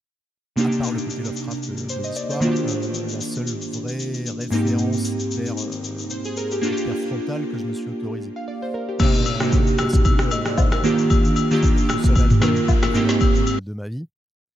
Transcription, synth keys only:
0.56 C3 A#3 D4 D#4
0.60 G4
1.90 C5
2.04 D#5
2.16 D5
2.31 C5
2.40 D#3 A#3 D4 F4
2.45 F#4
2.51 G4
4.50 G#2 A#3 C4 D#4
4.55 G4
6.11 C5
6.25 G#4
6.37 A#4
6.52 G4
6.61 A#3 D4 F4
6.66 F#4
6.72 G4
8.36 F5
8.48 D5
8.62 C5
8.74 A#4
8.89 G4
8.99 C3 A#3 D4 D#4 G4
9.40 C3 A#3 D4 D#4 F#4
9.49 G4
10.32 D#5
10.47 D5
10.58 C5
10.73 A#4
10.83 D#3 A#3 D4 F4 G4
11.51 D#3 A#3 D4 F4 G4
12.42 D#3 A#3 D4 F4 A#4
12.94 G#2 A#3 C4 D#4 G4

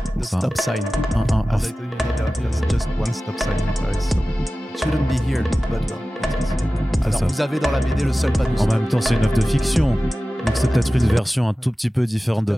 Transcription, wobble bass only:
Already playing: D1
0.93 F1
1.29 D1
2.00 C2
2.53 D2
2.70 D1
3.41 D1
3.94 F1
4.11 D1
4.82 C2
5.35 D2
5.52 D1
6.23 D1
6.59 A1
6.76 G1
6.94 D1
7.65 C2
8.17 D2
8.35 D1
9.05 D1
9.58 F1
9.76 D1
10.47 C2
11.00 D2

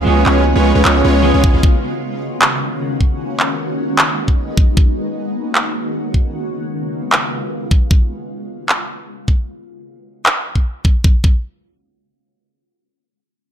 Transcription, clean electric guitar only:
0.04 F3 G#3 B3 C#4
0.08 G#4
1.23 F3 G#3 B3 C#4 G#4

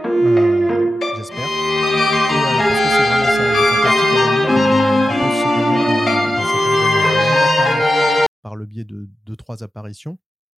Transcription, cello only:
0.04 F4
1.34 D#2
2.61 D2
3.86 D#2
4.48 G#2
5.11 A#2
6.38 D#3
7.66 D3

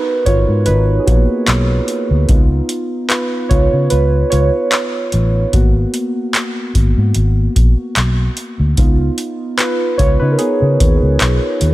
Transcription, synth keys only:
Already playing: B3 D#4 F#4 A#4 B4
0.26 F4 C#5
0.66 D#4 B4
0.99 G#4
1.06 A#3 B3 F#4
2.28 B3 D#4 F4
3.09 F4 B4
3.49 F4 C#5
3.90 F4 B4
4.30 F4 C#5
5.53 A#3 B3 F#4
8.77 B3 D#4 F4
9.57 F4 B4
9.98 F4 C#5
10.19 D#4 B4
10.32 A#4
10.38 B3 G#4

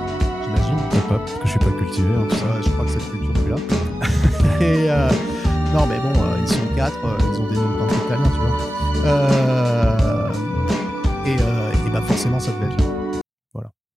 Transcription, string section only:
Already playing: E5 F#5 B5
1.61 B4 A5 D6
3.70 B4 G#5 D#6
4.39 D5 F6 A#6
7.20 D5 B5 F#6
9.99 B4 A5 D6
12.79 F#4 D5 B5

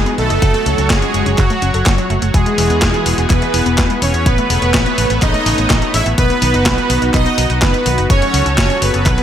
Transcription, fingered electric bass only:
0.18 B1
0.30 F#1
0.42 F#1
0.66 C#2
0.78 C#2
0.90 F#1
1.14 F#1
1.26 F#1
1.38 F#1
1.62 F#1
1.74 F#1
1.86 F#1
2.10 F#1
2.22 F#1
2.34 E1
2.58 E1
2.70 E2
2.82 E1
3.06 E1
3.18 E1
3.30 E1
3.54 E1
3.66 E1
3.78 E2
4.02 E1
4.14 E2
4.26 A1
4.50 E1
4.62 E1
4.74 A1
4.98 A1
5.10 A1
5.22 A1
5.46 A1
5.58 A1
5.70 A1
5.94 A1
6.06 A1
6.18 B1
6.42 B1
6.54 F#1
6.66 B1
6.90 B1
7.02 B1
7.14 B1
7.38 B1
7.50 B1
7.86 B1
7.98 F#1
8.10 F#1
8.34 C#2
8.46 C#2
8.58 F#1
8.82 F#1
8.94 F#1
9.06 B1

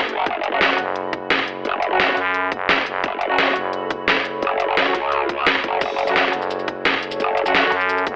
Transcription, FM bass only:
0.78 F#1
2.17 F#2
2.52 F#1
2.86 F#1
3.56 F#1
6.33 F#1
7.72 F#2
8.07 F#1

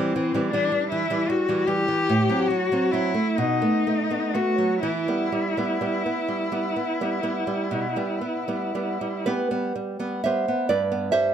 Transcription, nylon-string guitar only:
Already playing: E3 G3
0.16 E3
0.34 E3 G3
0.53 E3 G3
0.72 G3
0.92 E3
1.10 E3 G3
1.30 G3
1.49 E3 G3
1.67 E3 G3
1.88 E3
2.09 A2
2.29 F#3 C4
2.50 F#3
2.72 F#3 C4
2.93 F#3 C4
3.14 A3
3.38 B2
3.62 A3 B3
3.87 A3
4.10 A3 B3
4.35 A3 B3
4.58 F#3
4.83 E3
5.08 G3 B3
5.32 G3
5.57 G3 B3
5.81 G3 B3
6.06 B3
6.28 G3
6.52 G3 B3
6.76 B3
7.01 G3 B3
7.23 G3 B3
7.47 G3
7.71 B2
7.96 G3 B3
8.21 B3
8.48 G3 B3
8.75 G3 B3
9.01 G3
9.26 B3 G4 B4
9.51 G3 B3
9.76 G3
9.99 G3 B3
10.24 G3 B3 C5 E5
10.48 B3
10.69 G2 B4 D5
10.92 B3
11.12 G3 C5 E5

